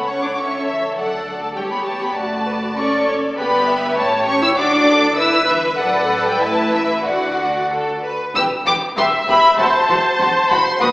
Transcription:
Already playing: C#2 A4 C#5 F#5
0.07 C#4 C#6
0.22 D4 D6
0.37 C#4 A4 E5 C#6
0.67 E3 E5
0.97 D2 F#3 A4 D5 F#5
1.42 A3 A5
1.56 E2 G3 G4 C#5 G5
1.71 B3 B5
1.85 A3 A5
2.01 B3 B5
2.16 F#1 A3 F#4 D5 A5
2.47 B4
2.77 C#4 A4 D5 C#6
3.08 C#5
3.37 G1 B3 G4 B4 D5 B5
3.67 E5
3.97 A1 A3 G4 C#5 A5
4.26 C#4 C#6
4.41 E4 E6
4.57 D2 D4 F#4 D5 D6
4.87 A4
5.17 G1 E4 B4 E6
5.48 E3 E5
5.78 A1 F#3 A4 D5 F#5
6.25 G3 G5
6.41 A1 A3 E4 E5 A5
6.72 E3 E5
7.04 D2 D3 F#4 D5 F#5
7.70 A4
8.02 B4
8.35 E1 E2 G4 B4 E6
8.66 E1 E2 G4 B4 D6
8.97 E1 E2 G4 B4 E5 C6
9.28 E1 E2 G4 B4 B5
9.58 E1 E2 F#4 C5 A5
9.89 E1 E2 F#4 C5
10.20 E1 E2 F#4 C5
10.50 E1 E2 F#4 C5 B5
10.67 C6
10.80 D#2 F#4 B4 D#6

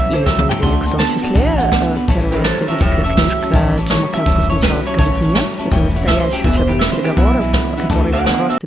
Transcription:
Already playing: B1 A2 E3 G3 C#4 E4 E5
0.13 A2 E3 G3 C#4 E4 C5 C#5 E5 A5, closed hi-hat
0.25 C#2 A2 E3 F#3 G3 C#4 E4 C#5 E5 G5, kick, snare
0.39 mid tom
0.49 A2 F#3 G3 C#4 E4 C#5 E5 G5 A5, floor tom
0.62 D2 D3 A3 C4 F#4 D5 F#5 A5 C6, kick, closed hi-hat
0.86 D3 A3 C4 F#4 D5 F#5 A5, closed hi-hat
0.98 D3 A3 B3 C4 F#4 D5 F#5 A5 C6, snare, closed hi-hat
1.22 D3 A3 B3 C4 F#4 D5 F#5 A5, muted upright bass stroke, closed hi-hat
1.34 A1 D3 A3 C4 F#4 D5 F#5 A5, kick, closed hi-hat
1.58 D3 A3 C4 F#4 D5 F#5 A5, closed hi-hat
1.71 D3 A3 B3 C4 F#4 D5 F#5 A5, kick, snare, closed hi-hat
1.94 D3 A3 B3 C4 F#4 D5 F#5 B5, muted upright bass stroke, closed hi-hat
2.07 A1 A2 E3 G3 C#4 E4 C#5 E5 A5, kick, closed hi-hat
2.31 A2 E3 G3 C#4 E4 A4 C5 C#5 E5 B5, closed hi-hat
2.43 A2 E3 F#3 G3 C#4 E4 A4 C5 C#5 E5 A5, snare, closed hi-hat
2.67 A2 F#3 G3 C#4 E4 C#5 E5 A5, muted upright bass stroke, closed hi-hat
2.80 E1 A2 E3 G3 C#4 E4 C#5 E5 G5, kick, closed hi-hat
3.03 A2 E3 G3 C#4 E4 C#5 E5 A5, closed hi-hat
3.16 A2 E3 F#3 G3 C#4 E4 C#5 E5 G5, kick, snare, closed hi-hat
3.39 A2 F#3 G3 C#4 E4 C#5 E5 A5, muted upright bass stroke, closed hi-hat
3.53 A1 A2 E3 G3 C#4 E4 C#5 E5 A5, kick, closed hi-hat
3.76 A2 E3 G3 C#4 E4 C#5 E5 A5, closed hi-hat
3.89 A2 E3 F#3 G3 C#4 E4 C#5 E5 A5, snare, closed hi-hat
4.12 A2 F#3 G3 C#4 E4 C#5 E5 A5, muted upright bass stroke, closed hi-hat
4.25 E1 A2 E3 G3 C#4 E4 C#5 E5 A5, kick, snare, closed hi-hat
4.49 A2 E3 G3 C#4 E4 C#5 E5 A5, closed hi-hat
4.62 A2 E3 F#3 G3 C#4 E4 B4 C#5 E5 G5, kick, snare, closed hi-hat
4.85 A2 F#3 G3 C#4 E4 C#5 E5 A5, muted upright bass stroke, closed hi-hat
4.98 A1 A2 E3 G3 C#4 E4 C#5 E5 A5, kick, closed hi-hat
5.21 A2 E3 G3 C#4 E4 C#5 E5 A5, closed hi-hat
5.34 A2 E3 F#3 G3 C#4 E4 C#5 E5 A5, snare, closed hi-hat
5.57 A2 F#3 G3 C#4 E4 C#5 E5 A5, muted upright bass stroke, closed hi-hat
5.70 E1 A2 E3 G3 C#4 E4 C#5 E5 G5, kick, closed hi-hat
5.95 A2 E3 G3 C#4 E4 C#5 E5 F#5, closed hi-hat
6.07 A2 E3 F#3 G3 C#4 E4 C#5 E5 A5, kick, snare, closed hi-hat
6.20 C5
6.30 A2 F#3 G3 C#4 E4 G4 C#5 E5 A5, muted upright bass stroke, closed hi-hat
6.44 E1 E2 B2 E3 G#3 D4 E4 B4 E5 G#5, kick, closed hi-hat
6.57 C5
6.67 E2 B2 E3 G#3 D4 E4 G4 B4 E5 B5, closed hi-hat
6.79 E2 C#3 E3 G#3 D4 E4 B4 E5 B5, snare, closed hi-hat
6.92 C5
7.03 E2 C#3 E3 G#3 D4 E4 G4 B4 E5 G#5, muted upright bass stroke, closed hi-hat
7.16 B1 E2 B2 E3 G#3 D4 E4 B4 E5 F#5, kick, closed hi-hat
7.40 E2 B2 E3 G#3 D4 E4 B4 E5 G#5, closed hi-hat
7.52 E2 C#3 E3 G#3 D4 E4 B4 E5 F#5, kick, snare, closed hi-hat
7.76 E2 C#3 E3 G#3 D4 E4 B4 E5 F#5, muted upright bass stroke, closed hi-hat
7.90 D2 D3 A3 C4 F#4 D5 F#5 A5, kick, closed hi-hat
8.13 D3 A3 C4 F#4 D5 F#5 A5, closed hi-hat
8.26 D3 A3 B3 C4 F#4 D5 F#5 A5, snare, closed hi-hat
8.49 D3 B3 C4 F#4 C5 D5 E5 F#5 A5, muted upright bass stroke, closed hi-hat
8.53 A3

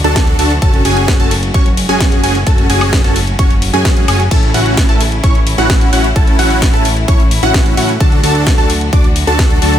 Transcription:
Already playing: B2 D3 F#3 D4 F#4
0.04 D2 D4 F#4 A4 A5, closed hi-hat
0.16 kick, snare, closed hi-hat
0.27 closed hi-hat
0.39 D2 D4 F#4 A4 A5, open hi-hat, ride
0.50 closed hi-hat
0.62 F#1 A2 C#3 C#4 F#4 A4 A5, kick, closed hi-hat
0.74 closed hi-hat
0.85 F#1 C#4 F#4 G#4 G#5, open hi-hat, ride
0.97 closed hi-hat
1.08 kick, snare, closed hi-hat
1.20 F#1 C#4 F#4 A4 A5, closed hi-hat
1.31 open hi-hat, ride
1.43 closed hi-hat
1.54 F#1 C#4 F#4 C#5 C#6, kick, closed hi-hat
1.66 closed hi-hat
1.77 open hi-hat, ride
1.89 F#1 C#4 F#4 G#4 G#5, closed hi-hat
2.00 kick, snare, closed hi-hat
2.12 closed hi-hat
2.24 F#1 C#4 F#4 G#4 G#5, open hi-hat, ride
2.35 closed hi-hat
2.47 F#1 C#4 F#4 A4 A5, kick, closed hi-hat
2.58 closed hi-hat
2.70 F#1 C#4 F#4 G#4 G#5, open hi-hat, ride
2.81 open hi-hat, high woodblock
2.93 kick, snare, closed hi-hat
3.04 F#1 C#4 F#4 A4 A5, snare, closed hi-hat
3.16 open hi-hat, ride
3.27 closed hi-hat
3.39 F#1 C#4 F#4 C#5 C#6, kick, closed hi-hat
3.51 closed hi-hat
3.62 open hi-hat, ride
3.74 F#2 C#4 F#4 G#4 G#5, closed hi-hat
3.85 kick, snare, closed hi-hat
3.97 closed hi-hat
4.08 F#1 C#4 F#4 G#4 G#5, open hi-hat, ride, high woodblock
4.20 closed hi-hat
4.31 A1 E3 C#4 E4 A4 A5, kick, closed hi-hat, crash
4.43 closed hi-hat
4.54 A1 C#4 E4 F#4 F#5, open hi-hat, ride
4.66 closed hi-hat
4.77 kick, snare, closed hi-hat
4.89 A1 C#4 E4 A4 A5, closed hi-hat
5.01 open hi-hat, ride
5.12 closed hi-hat
5.24 A1 C#4 E4 C#5 C#6, kick, closed hi-hat
5.35 closed hi-hat
5.47 open hi-hat, ride
5.58 A1 C#4 E4 F#4 F#5, closed hi-hat
5.70 kick, snare, closed hi-hat
5.81 closed hi-hat
5.93 A1 C#4 E4 F#4 F#5, open hi-hat, ride
6.04 closed hi-hat
6.16 A1 C#4 E4 A4 A5, kick, closed hi-hat
6.27 closed hi-hat
6.39 A1 C#4 E4 F#4 F#5, open hi-hat, ride
6.51 open hi-hat
6.62 kick, snare, closed hi-hat
6.74 A1 C#4 E4 A4 A5, closed hi-hat
6.85 open hi-hat, ride
6.97 closed hi-hat
7.08 A1 C#4 E4 C#5 C#6, kick, closed hi-hat
7.20 closed hi-hat
7.31 open hi-hat, ride
7.43 A1 C#4 E4 F#4 F#5, closed hi-hat
7.54 kick, snare, closed hi-hat
7.66 closed hi-hat
7.77 A2 C#4 E4 F#4 F#5, open hi-hat, ride
7.89 closed hi-hat
8.00 D2 D3 F#3 D4 F#4 A4 A5, kick, closed hi-hat
8.12 closed hi-hat
8.24 D2 D4 F#4 A4 A5, open hi-hat, ride
8.35 closed hi-hat
8.47 kick, snare, closed hi-hat
8.58 D2 D4 F#4 A4 A5, closed hi-hat
8.70 open hi-hat, ride
8.81 closed hi-hat
8.93 D2 D4 F#4 D5 D6, kick, closed hi-hat
9.04 closed hi-hat
9.16 open hi-hat, ride
9.27 D2 D4 F#4 A4 A5, closed hi-hat
9.39 kick, snare, closed hi-hat
9.50 closed hi-hat
9.62 D2 D4 F#4 A4 A5, open hi-hat, ride
9.74 closed hi-hat

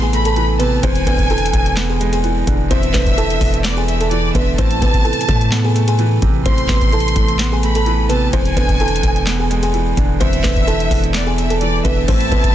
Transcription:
Already playing: A1 A2 C3 E3 A3 B3
0.02 G#4 G#5
0.13 A3 B5, closed hi-hat
0.25 A4 A5, closed hi-hat
0.36 E3, closed hi-hat
0.59 C3 B3 B4 A5, closed hi-hat
0.83 E1 E2 C4 C5 G#5, kick, closed hi-hat
0.95 closed hi-hat
1.07 E1 D3 B3 B4, kick, closed hi-hat
1.19 kick, closed hi-hat
1.30 E3 A4 A5, closed hi-hat
1.38 closed hi-hat
1.46 closed hi-hat
1.53 E1, kick, closed hi-hat
1.66 closed hi-hat
1.77 B3, snare, clap, closed hi-hat
1.90 G#4 G#5
2.00 G#3, closed hi-hat
2.13 G#4 G#5, closed hi-hat
2.24 E3, closed hi-hat
2.47 E1 D3, kick, closed hi-hat
2.71 E1 E2 C4 C5 E5, kick, closed hi-hat
2.83 closed hi-hat
2.94 E1 D3 B3 B4, kick, snare, clap, closed hi-hat
3.06 kick, closed hi-hat
3.18 E3 A4 A5, closed hi-hat
3.30 closed hi-hat
3.41 E1, kick, open hi-hat
3.54 closed hi-hat
3.64 B3 D5, snare, clap, closed hi-hat
3.77 G#4 G#5
3.88 E5, closed hi-hat
4.00 A4 A5, closed hi-hat
4.11 E3 D5, closed hi-hat
4.35 E1 D3 B3 B4 E5, kick, closed hi-hat
4.58 A1 A2 C4 C5 A5, kick, closed hi-hat
4.71 closed hi-hat
4.81 A1 C3 B3 B4, kick, closed hi-hat
4.94 kick, closed hi-hat
5.05 E3 A4 A5, closed hi-hat
5.13 closed hi-hat
5.21 closed hi-hat
5.28 A2 A3, kick, closed hi-hat
5.41 closed hi-hat
5.52 B3, snare, clap, closed hi-hat
5.65 G#4 G#5
5.75 A3, closed hi-hat
5.88 G#4 G#5, closed hi-hat
5.99 E3, closed hi-hat
6.22 A1 C3, kick, closed hi-hat
6.45 A1 A2 C4 C5 C6, kick, closed hi-hat
6.58 closed hi-hat
6.69 A1 C3 B3 B4, kick, snare, clap, closed hi-hat
6.81 kick, closed hi-hat
6.92 E3 A4 A5, closed hi-hat
7.00 closed hi-hat
7.08 closed hi-hat
7.16 A1 A3, kick, closed hi-hat
7.28 closed hi-hat
7.39 B3, snare, clap, closed hi-hat
7.52 G#4 G#5
7.63 A3 B5, closed hi-hat
7.75 A4 A5, closed hi-hat
7.86 E3, closed hi-hat
8.09 C3 B3 B4 A5, closed hi-hat
8.33 E1 E2 C4 C5 G#5, kick, closed hi-hat
8.45 closed hi-hat
8.57 E1 D3 B3 B4, kick, closed hi-hat
8.69 kick, closed hi-hat
8.80 E3 A4 A5, closed hi-hat
8.88 closed hi-hat
8.96 closed hi-hat
9.03 E1, kick, closed hi-hat
9.16 closed hi-hat
9.27 B3, snare, clap, closed hi-hat
9.39 G#4 G#5
9.50 G#3, closed hi-hat
9.63 G#4 G#5, closed hi-hat
9.74 E3, closed hi-hat
9.97 E1 D3, kick, closed hi-hat
10.20 E1 E2 C4 C5 E5, kick, closed hi-hat
10.33 closed hi-hat
10.43 E1 D3 B3 B4, kick, snare, clap, closed hi-hat
10.56 kick, closed hi-hat
10.67 E3 A4 A5, closed hi-hat
10.80 closed hi-hat
10.91 E1, kick, open hi-hat
11.04 closed hi-hat
11.14 B3 D5, snare, clap, closed hi-hat
11.27 G#4 G#5
11.38 E5, closed hi-hat
11.50 A4 A5, closed hi-hat
11.61 E3 D5, closed hi-hat
11.85 E1 D3 B3 B4 E5, kick, closed hi-hat
12.08 A1 A2 A3 C4 E4 C5 E5 A5, kick, closed hi-hat, crash
12.21 closed hi-hat
12.32 A1 C3 B3 B4, kick, closed hi-hat
12.44 kick, closed hi-hat

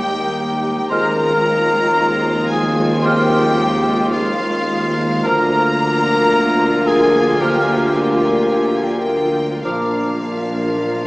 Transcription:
Already playing: D#2 D#3 G3 A#3 D#4 G4 D#5 G5 D#6
0.18 D#5
0.56 G4
0.90 D#2 D#3 F3 G#3 C4 F4 A#4 C5 A#5 F6
1.29 G#3
2.00 F5
2.36 G#4
2.51 G#4 G#5
2.71 C5
3.02 G#3 G4 C5 G5 F6
3.07 D#3
3.42 G#3
3.78 C5
4.12 F4 F5
4.51 G#4
4.90 C5
5.23 D2 D3 F3 A#3 F4 A#4 A#5 F6
5.63 A#3
5.99 A#4
6.35 F5
6.71 A#4
6.88 G#4 G#5
7.06 F4
7.40 D3 F3 G4 A#4 G5 F6
7.49 G#5
7.55 G5
7.62 G#5
7.70 G5
7.78 A#3 G#5
7.87 G5
7.95 G#5
8.02 G5
8.09 G#5
8.17 G5
8.26 G#5
8.34 G5
8.41 G#5
8.50 F5 G5
8.57 G#5
8.64 G5
8.75 G#5
8.83 G5
8.89 A#4 G#5
9.00 G5
9.27 F4
9.63 A#1 A#2 F3 A#3 D4 F4 A#4 F5 D6
10.43 A#4
10.80 D5

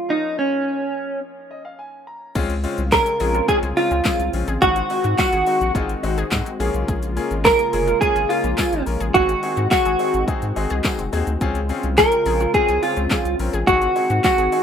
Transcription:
Already playing: F4
0.08 F3 A#3 C#4 D#4 F4
0.39 C#4
1.51 D#5
1.65 F5
1.79 G#5
2.07 A#5
2.35 C#2 G#3 C4 C#4 F4 G#4, kick, closed hi-hat, crash, shaker
2.50 closed hi-hat, shaker
2.64 G#3 C4 C#4 F4, open hi-hat, shaker
2.78 C2, closed hi-hat, shaker
2.92 G#3 C4 C#4 F4 G#4 A#4, kick, snare, clap, closed hi-hat, tambourine, shaker
3.06 C4, closed hi-hat, shaker
3.20 A#1 G#3 C4 C#4 F4 G#4, open hi-hat, shaker
3.34 F4, closed hi-hat, shaker
3.48 G#3 C4 C#4 F4 G#4, kick, closed hi-hat, shaker
3.63 C2 G#4, closed hi-hat, shaker
3.77 G#3 C4 C#4 F4, open hi-hat, shaker
3.91 C#2 C4, closed hi-hat, shaker
4.05 G#3 C4 C#4 F4 G#4, kick, snare, clap, closed hi-hat, tambourine, shaker
4.19 C2, closed hi-hat, shaker
4.33 A#1 G#3 C4 C#4 F4, open hi-hat, shaker
4.48 A1 G#4, closed hi-hat, shaker
4.62 G#1 D#3 G#3 C4 D#4 F#4, kick, closed hi-hat, shaker
4.76 C4, closed hi-hat, shaker
4.90 G#3 C4 D#4 F#4, open hi-hat, shaker
5.04 G#2 F#4, closed hi-hat, shaker
5.18 G#3 C4 D#4 F4 F#4, kick, snare, clap, closed hi-hat, tambourine, shaker
5.33 G#1 G#4, closed hi-hat, shaker
5.46 G#3 C4 D#4 F#4, open hi-hat, shaker
5.61 A#1, closed hi-hat, shaker
5.75 G#1 G#3 C4 D#4 F4 G#4, kick, closed hi-hat, shaker
5.89 closed hi-hat, shaker
6.03 G#1 G#3 C4 D#4 F#4, open hi-hat, shaker
6.18 G#4, closed hi-hat, shaker
6.31 G#2 G#3 C4 D#4 F#4, kick, snare, clap, closed hi-hat, tambourine, shaker
6.46 C4, closed hi-hat, shaker
6.60 A#1 C#3 A#3 C#4 F4 G#4, open hi-hat, shaker
6.74 B1, closed hi-hat, shaker
6.88 A#1 G#4, kick, closed hi-hat, shaker
7.03 closed hi-hat, shaker
7.16 A#3 C#4 F4 G#4, open hi-hat, shaker
7.31 G#1, closed hi-hat, shaker
7.45 A#3 C#4 F4 G#4 A#4, kick, snare, clap, closed hi-hat, tambourine, shaker
7.59 A#3, closed hi-hat, shaker
7.73 F1 A#3 C#4 F4 G#4, open hi-hat, shaker
7.87 F4, closed hi-hat, shaker
8.01 A#3 C#4 F4 G#4, kick, closed hi-hat, shaker
8.15 G#1 G#4, closed hi-hat, shaker
8.29 A#3 C#4 F4 G#4, open hi-hat, shaker
8.44 A#1 A#3, closed hi-hat, shaker
8.58 A#3 C#4 F4 G#4, kick, snare, clap, closed hi-hat, tambourine, shaker
8.72 G#1, closed hi-hat, shaker
8.86 A#1 A#3 C#4 F4 A#4, open hi-hat, shaker
9.00 A1 G#4, closed hi-hat, shaker
9.14 G#1 D#3 C4 D#4 F#4 G#4, kick, closed hi-hat, shaker
9.29 C4, closed hi-hat, shaker
9.43 C4 D#4 F#4 G#4, open hi-hat, shaker
9.57 G#2 F#4, closed hi-hat, shaker
9.71 C4 D#4 F#4 G#4, kick, snare, clap, closed hi-hat, tambourine, shaker
9.85 G#1 G#4, closed hi-hat, shaker
9.99 C4 D#4 F#4 G#4, open hi-hat, shaker
10.14 G#1, closed hi-hat, shaker
10.28 C4 D#4 F#4 G#4, kick, closed hi-hat, shaker
10.42 G#2, closed hi-hat, shaker
10.56 G#1 C4 D#4 F#4 G#4 D#5, open hi-hat, shaker
10.70 C2 G#4, closed hi-hat, shaker
10.84 C4 D#4 F#4 G#4 G#5, kick, snare, clap, closed hi-hat, tambourine, shaker
10.99 F1 C4, closed hi-hat, shaker
11.12 D#2 C4 D#4 F#4 G#4, open hi-hat, shaker
11.27 D2, closed hi-hat, shaker
11.41 C#2 C4 C#4 F4 G#4, kick, closed hi-hat, shaker
11.55 closed hi-hat, shaker
11.69 C4 C#4 F4 G#4, open hi-hat, shaker
11.83 C2, closed hi-hat, shaker
11.98 C4 C#4 F4 G#4 A#4, kick, snare, clap, closed hi-hat, tambourine, shaker
12.12 C4, closed hi-hat, shaker
12.26 A#1 C4 C#4 F4 G#4, open hi-hat, shaker
12.40 F4, closed hi-hat, shaker
12.54 C4 C#4 F4 G#4, kick, closed hi-hat, shaker
12.68 C2 G#4, closed hi-hat, shaker
12.83 C4 C#4 F4 G#4, open hi-hat, shaker
12.97 C#2 C4, closed hi-hat, shaker
13.11 C4 C#4 F4 G#4, kick, snare, clap, closed hi-hat, tambourine, shaker
13.25 C2, closed hi-hat, shaker
13.39 A#1 C4 C#4 F4 A#4, open hi-hat, shaker
13.53 A1 G#4, closed hi-hat, shaker
13.67 G#1 D#3 C4 D#4 F#4 G#4, kick, closed hi-hat, shaker
13.82 C4, closed hi-hat, shaker
13.95 C4 D#4 F#4 G#4, open hi-hat, shaker
14.10 G#2 F#4, closed hi-hat, shaker
14.24 C4 D#4 F#4 G#4, kick, snare, clap, closed hi-hat, tambourine, shaker
14.38 G#1 G#4, closed hi-hat, shaker
14.52 C4 D#4 F#4 G#4, open hi-hat, shaker

